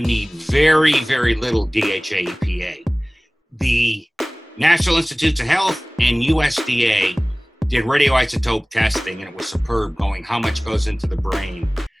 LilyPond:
<<
  \new Staff \with { instrumentName = "808-style bass" } { \clef bass \time 4/4 \key fis \minor \tempo 4 = 101 r1 | r1 | r1 | r1 |
fis,,8. a,,16 r8 cis,8 a,,8. gis,,8. fis,,8 | }
  \new DrumStaff \with { instrumentName = "Drums" } \drummode { \time 4/4 <cymc bd>8. bd16 r8 sn8 bd8 bd8 sn8. sn16 | bd8. bd16 r4 bd4 sn4 | bd8. bd16 r8 sn8 bd8 bd8 sn8. sn16 | bd8. bd16 ss8 bd8 bd8. bd16 <ss sn>8. sn16 |
bd8. bd16 r8 sn8 bd8 bd8 sn8. sn16 | }
>>